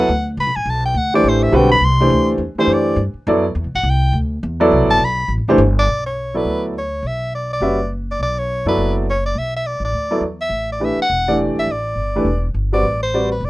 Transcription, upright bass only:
0.09 D2
0.37 C#2
0.46 B1
0.56 A1
0.66 B1
0.94 D2
1.24 A1
1.52 B1
1.80 C2
2.10 D2
2.38 E2
2.55 muted upright bass stroke
2.67 F#2
2.96 G2
3.14 muted upright bass stroke
3.27 F#2
3.55 E2
3.64 C2
3.75 A1
3.83 C2
4.13 D2
4.43 E2
4.72 C2
4.82 A1
4.91 G1
4.99 B1
5.28 A1
5.38 G1
5.48 E1
5.58 G1
5.87 B1
6.45 D2
7.03 B1
7.60 F#1
8.19 B1
8.65 F#2
8.78 F#1
9.35 B1
9.80 A1
9.92 D2
10.21 E2
10.50 A1
10.97 muted upright bass stroke
11.10 E1
11.55 G#1
11.67 A1
11.95 G1
12.25 E1
12.54 G1
12.83 A1
13.40 E1

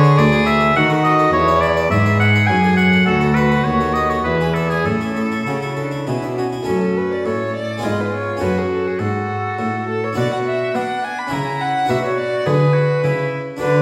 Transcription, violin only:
Already playing: G#4
0.76 F#4
1.34 E4
1.91 G#4
3.07 F#4
4.25 E4
4.86 C#4
5.46 C#4
5.77 D4
6.07 E4
6.37 F#4
6.68 A4
6.97 B4
7.11 D5
7.25 C#5
7.56 D5
7.84 D#5
8.00 B4
8.14 C#5
8.42 B4
8.58 G#4
8.71 A4
8.87 G#4
9.01 F#4
9.88 A4
10.03 C#5
10.17 D5
10.32 F#5
10.47 E5
10.76 F#5
11.04 G#5
11.18 B5
11.33 A#5
11.61 F#5
11.90 E5
12.05 C#5
12.18 D5
12.46 B4
13.60 B4

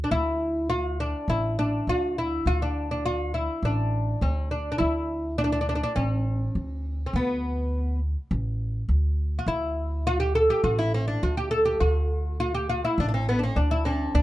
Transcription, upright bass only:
0.11 D2
1.28 A1
1.87 D2
2.46 D2
3.63 A1
4.21 D2
4.80 D2
5.97 A1
6.55 D2
7.13 D2
8.31 A1
8.89 D2
9.46 D2
10.64 A1
11.23 D2
11.81 D2
12.98 A1
13.56 D2
14.14 D2

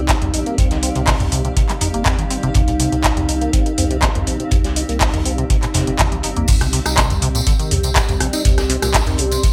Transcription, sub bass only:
Already playing: C2
0.22 C2
0.34 A#1
0.58 C2
0.95 C2
1.81 G1
1.94 G1
2.06 G1
2.43 G1
2.55 C2
2.92 C2
3.53 G1
3.78 C2
4.15 C2
4.27 A#1
4.52 C2
4.89 C2
5.75 G1
5.87 G1
6.12 C2
6.24 G1
6.37 A#1
6.48 C2
6.86 C2
7.47 G1
7.71 C2
8.09 C2
8.21 A#1
8.45 C2
8.82 C2

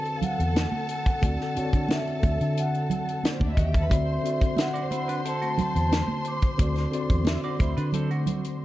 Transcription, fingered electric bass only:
0.22 muted fingered electric bass stroke
0.39 E2
1.23 D2
1.57 muted fingered electric bass stroke
1.74 D3
2.24 D2
2.41 D3
3.41 D2
3.57 D#2
3.92 D2
5.59 muted fingered electric bass stroke
5.76 E2
6.60 D2
7.10 E2
7.60 D2
7.77 D3

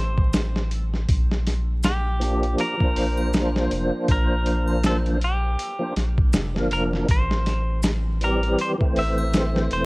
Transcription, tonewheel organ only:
2.20 F3 A#3 D4 G4
2.77 F3 A#3
2.82 D4 C5
5.79 F3 A#3 D4 C5
6.54 F3 A#3 D4 A#4
8.20 E3 G3 C4 G4
8.78 E3 A3
8.82 C4 C5

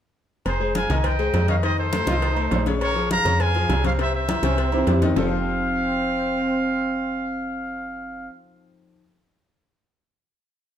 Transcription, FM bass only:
0.46 F1
0.90 C2
1.34 F2
2.07 C2
2.52 A#1
3.25 F2
3.69 C2
4.43 C2
4.87 F2
5.16 F1

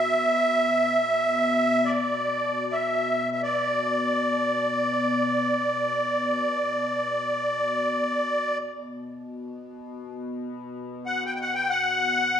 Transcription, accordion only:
Already playing: E5
1.85 D5
2.72 E5
3.32 E5
3.43 D5
11.06 F#5
11.26 G5
11.35 G5
11.41 F#5
11.54 G5
11.70 F#5

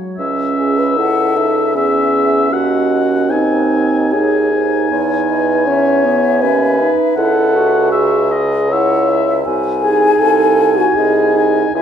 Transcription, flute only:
0.98 F#5
1.37 E5
2.52 D#5
3.30 C5
4.11 C#5
4.52 C5
4.91 C#5
5.29 D#5
5.67 E5
8.71 F#5
9.09 E5
9.45 G#5
10.97 D#5
11.75 E5

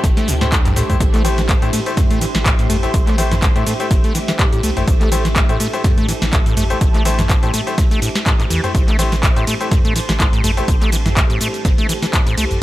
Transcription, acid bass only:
0.04 A2
0.17 A3
0.28 A2
0.41 A2
0.52 G2
0.65 G2
0.76 A2
0.90 A2
1.00 A2
1.14 A3
1.25 E3
1.38 E3
1.49 A2
1.62 A2
1.73 A3
1.97 A2
2.11 A3
2.21 E3
2.35 E3
2.46 A2
2.59 A2
2.70 A3
2.94 A2
3.07 A3
3.18 E3
3.32 E3
3.42 A2
3.56 A2
3.67 A3
3.91 A2
4.04 A3
4.15 E3
4.28 E3
4.39 A2
4.53 A2
4.63 A3
4.88 A2
5.01 A3
5.12 E3
5.25 E3
5.36 A2
5.49 A2
5.60 A3
5.84 A2
5.98 A3
6.09 E3
6.22 E3
6.33 A2
6.46 A2
6.57 A3
6.81 A2
6.95 A3
7.05 E3
7.19 E3
7.30 A2
7.43 A2
7.54 A3
7.78 A2
7.91 A3
8.02 A2
8.26 A2
8.40 A2
8.50 E3
8.75 A2
8.88 A3
8.99 E3
9.12 E3
9.23 A2
9.36 A2
9.47 A3
9.71 A2
9.85 A3
9.96 E3
10.09 E3
10.20 A2
10.33 A2
10.44 A3
10.68 A2
10.81 A3
10.92 E3
11.06 E3
11.17 A2
11.30 A2
11.41 A3
11.65 A2
11.78 A3
11.89 E3
12.02 E3
12.13 A2
12.27 A2
12.38 A3

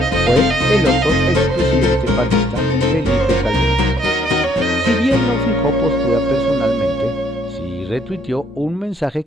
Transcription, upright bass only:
0.12 F1
0.60 C2
1.09 F1
1.59 C2
2.08 A#1
2.56 F1
3.05 F#1
3.54 C2
4.03 D#2
4.56 F2
5.11 A#1

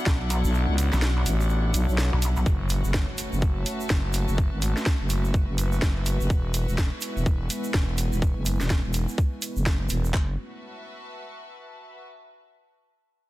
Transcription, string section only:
Already playing: D4 E4 A4 F#5
2.46 F#4
2.77 B4
2.93 A5
3.40 E5
6.99 G#5
10.14 F#4
10.23 B4
10.30 E5
10.35 A5

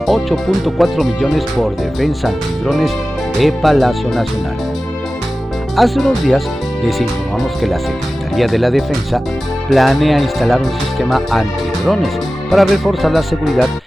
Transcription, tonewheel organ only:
0.08 E3 G3 C4 G4
1.95 A4
3.81 A3
5.68 F3 B3 D4 G4
7.54 E3 G3 C4 G4
9.40 F4 D5 G5 A5
11.27 A#5
12.21 F#4 A5 C6
13.15 G4 F5 A5 A#5

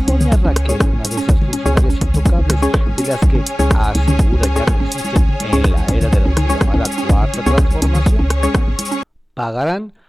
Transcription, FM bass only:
0.08 C#2
0.45 C#2
0.93 G#1
1.29 C#2
1.66 C#2
2.01 C#2
2.38 C#2
2.87 G#1
3.22 C#2
3.59 C#2
3.95 C#2
4.32 C#2
4.80 G#1
5.16 C#2
5.53 C#2
5.88 C#2
6.25 C#2
6.74 C#2
7.09 C#2
7.46 C#2
7.82 C#2
8.19 C#2
8.67 G#1

